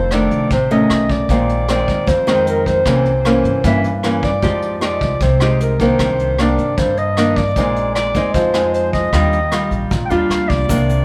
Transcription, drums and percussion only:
0.11 cross-stick medium
0.11 closed hi-hat soft
0.31 closed hi-hat soft
0.50 kick medium
0.50 closed hi-hat soft
0.70 closed hi-hat soft
0.90 cross-stick medium
0.90 closed hi-hat soft
1.09 kick medium
1.09 closed hi-hat soft
1.29 kick medium
1.29 closed hi-hat soft
1.49 closed hi-hat soft
1.69 cross-stick medium
1.69 closed hi-hat soft
1.88 kick medium
1.88 closed hi-hat soft
2.08 kick medium
2.08 closed hi-hat soft
2.28 cross-stick medium
2.28 closed hi-hat soft
2.47 closed hi-hat soft
2.66 kick soft
2.66 closed hi-hat soft
2.85 kick medium
2.85 cross-stick medium
2.85 closed hi-hat soft
3.05 closed hi-hat soft
3.25 cross-stick medium
3.25 closed hi-hat soft
3.44 closed hi-hat soft
3.64 kick medium
3.64 closed hi-hat soft
3.84 closed hi-hat soft
4.03 cross-stick medium
4.03 closed hi-hat soft
4.23 kick medium
4.23 closed hi-hat soft
4.43 kick medium
4.43 closed hi-hat soft
4.62 closed hi-hat soft
4.81 cross-stick medium
4.81 closed hi-hat soft
5.01 kick medium
5.01 closed hi-hat soft
5.20 kick medium
5.20 closed hi-hat soft
5.40 cross-stick medium
5.40 closed hi-hat soft
5.60 closed hi-hat soft
5.80 kick medium
5.80 closed hi-hat soft
5.99 kick medium
5.99 cross-stick medium
5.99 closed hi-hat soft
6.19 closed hi-hat soft
6.39 cross-stick medium
6.39 closed hi-hat soft
6.58 closed hi-hat soft
6.78 kick medium
6.78 closed hi-hat soft
6.97 closed hi-hat soft
7.17 cross-stick medium
7.17 closed hi-hat soft
7.36 kick medium
7.36 closed hi-hat soft
7.56 kick medium
7.56 closed hi-hat soft
7.76 closed hi-hat soft
7.95 cross-stick medium
7.95 closed hi-hat soft
8.15 kick medium
8.15 closed hi-hat soft
8.34 kick medium
8.34 closed hi-hat soft
8.54 cross-stick medium
8.54 closed hi-hat soft
8.74 closed hi-hat soft
8.93 kick medium
8.93 closed hi-hat soft
9.13 kick medium
9.13 cross-stick medium
9.13 closed hi-hat soft
9.32 closed hi-hat soft
9.52 cross-stick medium
9.52 closed hi-hat soft
9.71 closed hi-hat soft
9.91 kick medium
9.91 closed hi-hat soft
10.11 closed hi-hat soft
10.30 cross-stick medium
10.30 closed hi-hat soft
10.50 kick medium
10.50 closed hi-hat soft
10.69 kick medium
10.69 closed hi-hat soft
10.69 shaker medium
10.89 closed hi-hat soft
10.89 shaker soft

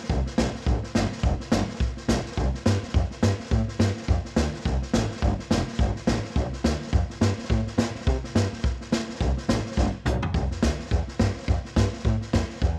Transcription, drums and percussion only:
0.04 snare soft
0.09 kick loud
0.09 snare soft
0.26 snare soft
0.38 snare loud
0.38 hi-hat pedal loud
0.55 snare soft
0.60 snare soft
0.66 kick loud
0.66 snare soft
0.83 snare soft
0.95 snare loud
0.95 hi-hat pedal medium
1.12 snare soft
1.17 snare soft
1.23 kick loud
1.23 snare soft
1.40 snare soft
1.52 snare loud
1.52 hi-hat pedal loud
1.68 snare soft
1.74 snare soft
1.80 kick loud
1.80 snare soft
1.97 snare soft
2.09 snare medium
2.09 hi-hat pedal medium
2.26 snare soft
2.32 snare soft
2.37 kick loud
2.37 snare soft
2.54 snare soft
2.66 snare loud
2.66 hi-hat pedal loud
2.83 snare soft
2.88 snare soft
2.94 kick loud
2.94 snare soft
3.11 snare soft
3.23 snare loud
3.23 hi-hat pedal medium
3.39 snare soft
3.45 snare soft
3.51 kick loud
3.51 snare soft
3.68 snare soft
3.80 snare loud
3.80 hi-hat pedal loud
3.96 snare soft
4.02 snare soft
4.08 kick loud
4.08 snare soft
4.25 snare soft
4.36 snare loud
4.36 hi-hat pedal medium
4.53 snare soft
4.60 snare soft
4.65 kick loud
4.65 snare soft
4.82 snare soft
4.93 snare loud
4.93 hi-hat pedal loud
5.10 snare soft
5.16 snare soft
5.22 kick loud
5.22 snare soft
5.39 snare soft
5.51 snare loud
5.51 hi-hat pedal medium
5.67 snare soft
5.73 snare soft
5.79 kick loud
5.79 snare soft
5.96 snare soft
6.07 snare loud
6.07 hi-hat pedal medium
6.24 snare soft
6.30 snare soft
6.36 kick loud
6.36 snare soft
6.53 snare soft
6.64 snare loud
6.64 hi-hat pedal medium
6.81 snare soft
6.87 snare soft
6.93 kick loud
6.93 snare soft
7.10 snare soft
7.21 snare loud
7.21 hi-hat pedal medium
7.38 snare soft
7.44 snare soft
7.50 kick loud
7.50 snare soft
7.67 snare soft
7.78 snare loud
7.78 hi-hat pedal medium
7.95 snare soft
8.01 snare soft
8.07 kick loud
8.07 snare soft
8.24 snare soft
8.36 snare loud
8.36 hi-hat pedal medium
8.52 snare soft
8.58 snare soft
8.64 kick loud
8.64 snare soft
8.81 snare soft
8.92 snare loud
8.92 hi-hat pedal medium
9.09 snare soft
9.15 snare soft
9.21 kick loud
9.21 snare soft
9.37 snare soft
9.49 snare loud
9.49 hi-hat pedal loud
9.66 snare soft
9.71 snare soft
9.77 kick loud
9.77 snare medium
10.06 hi-hat pedal medium
10.06 mid tom medium
10.23 floor tom medium
10.34 kick loud
10.34 snare soft
10.51 snare soft
10.63 kick loud
10.63 snare loud
10.63 hi-hat pedal medium
10.79 snare soft
10.86 snare soft
10.91 kick loud
10.91 snare soft
11.08 snare soft
11.19 kick medium
11.19 snare loud
11.19 hi-hat pedal medium
11.36 snare soft
11.42 snare soft
11.48 kick loud
11.48 snare soft
11.65 snare soft
11.76 kick loud
11.76 snare loud
11.76 hi-hat pedal medium
11.93 snare soft
11.99 snare soft
12.05 kick loud
12.05 snare soft
12.21 snare soft
12.33 kick medium
12.33 snare loud
12.33 hi-hat pedal medium
12.50 snare soft
12.56 snare soft
12.62 kick loud
12.62 snare soft

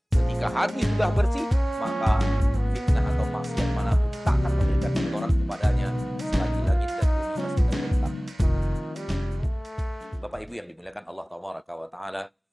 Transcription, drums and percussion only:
0.12 kick loud
0.12 ride medium
0.12 shaker medium
0.34 shaker soft
0.48 shaker soft
0.68 ride medium
0.68 shaker soft
0.81 snare loud
0.81 hi-hat pedal medium
0.81 ride medium
0.81 high conga soft
0.81 shaker medium
1.04 shaker soft
1.16 kick medium
1.16 low conga medium
1.16 shaker soft
1.38 ride medium
1.38 shaker soft
1.51 kick loud
1.51 ride medium
1.51 shaker medium
1.73 shaker soft
1.86 snare soft
1.86 shaker soft
2.06 kick medium
2.06 ride soft
2.06 high conga soft
2.06 shaker soft
2.20 snare loud
2.20 hi-hat pedal medium
2.20 ride medium
2.20 shaker medium
2.40 kick medium
2.40 shaker medium
2.54 low conga medium
2.54 shaker soft
2.75 ride medium
2.75 shaker soft
2.88 kick loud
2.88 ride medium
2.88 shaker medium
3.10 shaker soft
3.23 shaker soft
3.44 ride medium
3.44 shaker soft
3.57 snare loud
3.57 hi-hat pedal medium
3.57 ride medium
3.57 high conga soft
3.57 shaker medium
3.79 shaker soft
3.92 kick medium
3.92 low conga medium
3.92 shaker soft
4.13 ride medium
4.13 shaker soft
4.26 kick medium
4.26 ride medium
4.26 shaker medium
4.48 shaker soft
4.60 kick medium
4.60 snare soft
4.60 shaker soft
4.81 ride medium
4.81 high conga medium
4.81 shaker soft
4.95 snare loud
4.95 hi-hat pedal medium
4.95 ride medium
4.95 shaker soft
5.17 shaker medium
5.29 kick medium
5.29 low conga medium
5.29 shaker soft
5.51 ride medium
5.51 shaker soft
5.63 kick loud
5.63 ride medium
5.63 shaker medium
5.85 shaker soft
5.99 shaker soft
6.19 ride medium
6.19 shaker soft
6.33 snare loud
6.33 hi-hat pedal medium
6.33 ride medium
6.33 high conga soft
6.33 shaker medium
6.54 shaker soft
6.67 kick medium
6.67 low conga medium
6.67 shaker soft
6.88 ride medium
6.88 shaker soft
7.01 kick loud
7.01 ride medium
7.01 shaker medium
7.23 shaker soft
7.36 snare soft
7.36 shaker soft
7.57 kick medium
7.57 ride medium
7.57 high conga soft
7.57 shaker soft
7.71 snare loud
7.71 hi-hat pedal medium
7.71 ride medium
7.71 shaker medium
7.91 kick medium
7.91 shaker soft
8.06 low conga medium
8.06 shaker soft
8.28 ride medium
8.28 shaker soft
8.40 kick loud
8.40 ride medium
8.40 shaker medium
8.62 shaker soft
8.75 shaker soft
8.96 ride medium
8.96 shaker soft
9.09 snare loud
9.09 hi-hat pedal medium
9.09 ride medium
9.09 high conga soft
9.09 shaker medium
9.31 shaker soft
9.43 kick loud
9.43 low conga medium
9.43 shaker soft
9.65 ride medium
9.65 shaker medium
9.78 kick medium
9.78 ride medium
9.78 shaker medium
10.00 snare soft
10.00 shaker soft
10.13 kick medium
10.13 snare soft
10.13 shaker soft
10.33 ride medium
10.33 high conga soft
10.33 shaker soft
10.47 snare loud
10.47 hi-hat pedal medium
10.47 ride medium
10.47 shaker medium
10.68 shaker soft
10.81 kick medium
10.81 low conga medium
10.81 shaker soft
11.03 ride medium
11.03 shaker soft

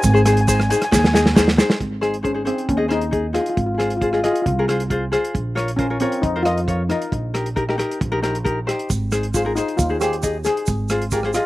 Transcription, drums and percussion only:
0.03 kick loud
0.03 closed hi-hat medium
0.03 shaker loud
0.16 shaker soft
0.26 cross-stick medium
0.26 closed hi-hat medium
0.26 shaker medium
0.37 closed hi-hat medium
0.37 shaker soft
0.48 kick medium
0.48 closed hi-hat medium
0.48 shaker loud
0.60 cross-stick medium
0.60 shaker soft
0.70 closed hi-hat medium
0.70 shaker medium
0.82 cross-stick medium
0.82 closed hi-hat medium
0.82 shaker soft
0.92 kick loud
0.92 snare medium
0.92 shaker medium
1.04 snare medium
1.04 shaker soft
1.14 snare medium
1.14 shaker medium
1.26 snare medium
1.26 shaker soft
1.36 kick medium
1.36 snare loud
1.36 shaker medium
1.48 snare medium
1.48 shaker soft
1.58 snare loud
1.58 shaker medium
1.70 snare medium
1.70 shaker soft
1.80 kick medium
1.80 closed hi-hat soft
2.03 cross-stick medium
2.03 closed hi-hat medium
2.14 closed hi-hat soft
2.25 kick medium
2.25 closed hi-hat soft
2.47 closed hi-hat medium
2.58 closed hi-hat soft
2.69 kick loud
2.69 closed hi-hat medium
2.90 cross-stick medium
2.90 closed hi-hat medium
3.01 closed hi-hat soft
3.13 kick medium
3.13 closed hi-hat soft
3.35 cross-stick medium
3.35 closed hi-hat medium
3.46 closed hi-hat soft
3.57 kick medium
3.57 closed hi-hat soft
3.80 cross-stick medium
3.80 closed hi-hat medium
3.90 closed hi-hat medium
4.02 kick medium
4.02 closed hi-hat medium
4.13 cross-stick medium
4.24 cross-stick medium
4.24 closed hi-hat medium
4.35 closed hi-hat medium
4.46 kick loud
4.46 closed hi-hat medium
4.69 cross-stick medium
4.69 closed hi-hat medium
4.80 closed hi-hat medium
4.90 kick medium
4.90 closed hi-hat medium
5.13 cross-stick medium
5.13 closed hi-hat medium
5.25 closed hi-hat medium
5.35 kick medium
5.35 closed hi-hat soft
5.57 cross-stick medium
5.57 closed hi-hat medium
5.68 closed hi-hat medium
5.79 kick medium
5.79 closed hi-hat soft
6.00 closed hi-hat medium
6.12 closed hi-hat soft
6.23 kick loud
6.23 closed hi-hat medium
6.45 cross-stick medium
6.45 closed hi-hat medium
6.57 closed hi-hat soft
6.68 kick medium
6.68 closed hi-hat medium
6.90 cross-stick medium
6.90 closed hi-hat medium
7.02 closed hi-hat medium
7.12 kick medium
7.12 closed hi-hat soft
7.35 cross-stick medium
7.35 closed hi-hat medium
7.46 closed hi-hat soft
7.57 kick medium
7.57 closed hi-hat soft
7.69 cross-stick medium
7.79 cross-stick medium
7.79 closed hi-hat medium
7.91 closed hi-hat medium
8.01 kick loud
8.01 closed hi-hat medium
8.24 cross-stick medium
8.24 closed hi-hat medium
8.35 closed hi-hat medium
8.46 kick medium
8.46 closed hi-hat medium
8.69 cross-stick medium
8.69 closed hi-hat medium
8.79 closed hi-hat medium
8.90 kick medium
8.90 closed hi-hat medium
8.90 shaker medium
9.12 cross-stick medium
9.12 closed hi-hat medium
9.12 shaker medium
9.23 closed hi-hat medium
9.34 kick medium
9.34 closed hi-hat medium
9.34 shaker medium
9.57 closed hi-hat medium
9.57 shaker medium
9.68 closed hi-hat medium
9.79 kick loud
9.79 closed hi-hat medium
9.79 shaker medium
10.01 cross-stick medium
10.01 closed hi-hat medium
10.01 shaker medium
10.13 closed hi-hat medium
10.23 kick medium
10.23 closed hi-hat medium
10.23 shaker medium
10.44 cross-stick medium
10.44 closed hi-hat medium
10.44 shaker medium
10.57 closed hi-hat medium
10.66 kick medium
10.66 closed hi-hat medium
10.66 shaker medium
10.89 cross-stick medium
10.89 closed hi-hat medium
10.89 shaker medium
11.02 closed hi-hat soft
11.11 kick medium
11.11 closed hi-hat medium
11.11 shaker medium
11.23 cross-stick medium
11.34 cross-stick medium
11.34 closed hi-hat medium
11.34 shaker medium

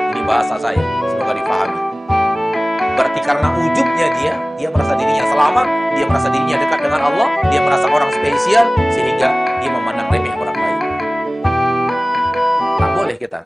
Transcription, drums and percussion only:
0.13 bodhran medium
0.23 bodhran soft
0.32 bodhran medium
0.76 bodhran medium
1.21 bodhran medium
1.46 bodhran medium
1.65 bodhran medium
2.09 bodhran medium
2.53 bodhran soft
2.79 bodhran medium
2.88 bodhran soft
2.97 bodhran medium
3.42 bodhran medium
3.86 bodhran medium
4.12 bodhran medium
4.22 bodhran soft
4.32 bodhran soft
4.76 bodhran medium
5.20 bodhran medium
5.46 bodhran medium
5.55 bodhran soft
5.65 bodhran medium
6.09 bodhran medium
6.53 bodhran medium
6.79 bodhran medium
6.89 bodhran soft
6.99 bodhran medium
7.43 bodhran medium
7.87 bodhran medium
8.13 bodhran medium
8.23 bodhran soft
8.32 bodhran medium
8.77 bodhran medium
9.22 bodhran medium
9.47 bodhran medium
9.57 bodhran soft
9.66 bodhran medium
10.10 bodhran medium
10.55 bodhran medium
10.81 bodhran medium
10.90 bodhran soft
11.00 bodhran medium
11.44 bodhran medium
11.89 bodhran medium
12.15 bodhran medium
12.25 bodhran soft
12.34 bodhran medium
12.79 bodhran medium

